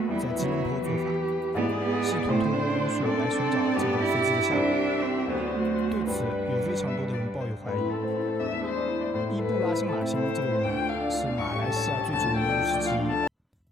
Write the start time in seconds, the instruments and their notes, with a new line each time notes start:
Already playing: grand piano D#2 B3 F#4 A4
0.07 grand piano E2 B3 E4 B4, cello G3, viola E4, violin B4
0.35 cello F#3
0.83 cello E3, viola G4
1.55 grand piano G#2 B3 E4 D5, cello B3, viola G#4, violin D5
1.81 cello B3
2.28 grand piano A2 C4 E4 C5, cello A3, viola C5, violin C5
2.53 cello D4
3.01 grand piano F#2 A3 D4 D5, cello C4, viola A4, violin D5
3.28 cello C4
3.76 grand piano G2 G3 D4 D5, cello B3, viola G4
4.01 cello E4
4.51 grand piano C2 G3 E4 C5, cello D4, viola G4, violin E5
5.03 cello C4
5.27 grand piano D2 F#3 D4 C5, cello B3, viola F#4, violin C5
5.55 cello A3
6.07 grand piano G2 G3 D4 B4, cello G3, violin B4, viola B4
6.87 violin E5
7.13 violin D5
7.40 violin C5
7.65 grand piano A2, cello A3, viola C4, violin B4
7.80 grand piano E4
7.90 violin A4, grand piano A4
8.03 grand piano C5
8.16 grand piano E4
8.28 grand piano C5
8.40 grand piano E2, cello G#3, viola D4, violin E5
8.53 grand piano E4
8.64 grand piano G#4, violin C5
8.77 grand piano D5
8.88 grand piano E4
9.01 grand piano D5
9.14 grand piano A2, cello A3, viola E4, violin C5
9.27 grand piano E4
9.38 grand piano A4, violin B4
9.52 grand piano C5
9.63 grand piano E4
9.76 grand piano C5
9.88 grand piano E4, violin A4
10.01 grand piano C4
10.13 grand piano A4, violin C5
10.26 grand piano C5
10.38 grand piano B4
10.52 grand piano C5
10.64 grand piano D2, viola D4, violin G5
10.77 grand piano F4
10.89 grand piano A4, violin F5
11.01 grand piano D5
11.14 grand piano F4
11.26 grand piano D5
11.38 grand piano A1, cello G3, viola C#4, violin C#6
11.51 grand piano G4
11.63 grand piano A4, violin A5
11.76 grand piano C#5
11.88 grand piano G4
12.00 grand piano C#5
12.12 grand piano D2, cello F3, viola A3, violin A5
12.24 grand piano F4
12.36 grand piano A4, violin G5
12.49 grand piano D5
12.61 grand piano F4
12.74 grand piano D5
12.85 grand piano F4, violin F5
12.99 grand piano D4
13.10 grand piano A4, violin A5
13.23 grand piano D5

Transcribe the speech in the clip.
在吉隆坡做法。试图通过巫术来寻找这个飞机的下落，对此有非常多的人抱有怀疑。伊布拉辛马辛这个人是马来西亚最著名的巫师之一，